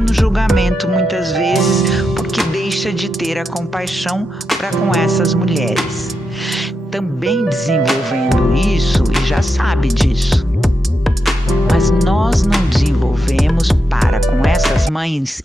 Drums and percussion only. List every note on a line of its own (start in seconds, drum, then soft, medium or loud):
0.08 closed hi-hat medium
0.18 kick loud
0.18 closed hi-hat medium
0.49 kick medium
0.49 closed hi-hat medium
1.56 closed hi-hat medium
1.56 crash medium
1.87 closed hi-hat medium
2.18 closed hi-hat medium
2.29 closed hi-hat soft
2.39 snare loud
2.39 clap medium
2.39 closed hi-hat medium
2.72 closed hi-hat medium
3.14 closed hi-hat medium
3.25 closed hi-hat medium
3.46 closed hi-hat medium
3.56 closed hi-hat medium
3.87 closed hi-hat medium
4.09 closed hi-hat medium
4.41 closed hi-hat medium
4.51 snare loud
4.51 clap loud
4.73 closed hi-hat medium
4.94 closed hi-hat medium
5.25 closed hi-hat medium
5.56 closed hi-hat medium
5.68 closed hi-hat soft
5.77 snare loud
5.77 clap medium
5.77 closed hi-hat medium
6.10 closed hi-hat medium
6.52 closed hi-hat medium
7.89 snare loud
7.89 clap medium
8.32 kick loud
8.32 closed hi-hat medium
8.63 closed hi-hat medium
8.94 kick medium
8.94 closed hi-hat medium
9.06 closed hi-hat soft
9.15 snare loud
9.15 clap medium
9.15 closed hi-hat medium
9.37 kick medium
9.48 closed hi-hat medium
9.90 closed hi-hat medium
10.01 kick loud
10.01 closed hi-hat medium
10.22 closed hi-hat medium
10.32 kick loud
10.32 closed hi-hat medium
10.63 kick medium
10.63 closed hi-hat medium
10.85 closed hi-hat medium
11.06 kick medium
11.06 cross-stick medium
11.17 closed hi-hat medium
11.27 snare loud
11.27 clap medium
11.49 closed hi-hat medium
11.70 kick loud
11.70 closed hi-hat medium
12.01 closed hi-hat medium
12.32 kick medium
12.32 closed hi-hat medium
12.44 closed hi-hat soft
12.53 snare loud
12.53 clap medium
12.53 closed hi-hat medium
12.75 kick medium
12.86 closed hi-hat medium
13.28 closed hi-hat medium
13.39 kick loud
13.39 closed hi-hat medium
13.49 cross-stick medium
13.60 closed hi-hat medium
13.70 kick loud
13.70 closed hi-hat medium
14.01 kick medium
14.01 closed hi-hat medium
14.23 closed hi-hat medium
14.44 kick medium
14.44 cross-stick medium
14.55 closed hi-hat medium
14.65 snare loud
14.65 clap medium
14.76 kick loud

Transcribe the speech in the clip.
no julgamento muitas vezes porque deixa de ter a compaixão para com essas mulheres também desenvolvendo isso e já sabe disso. Mas nós não desenvolvemos para com essas mães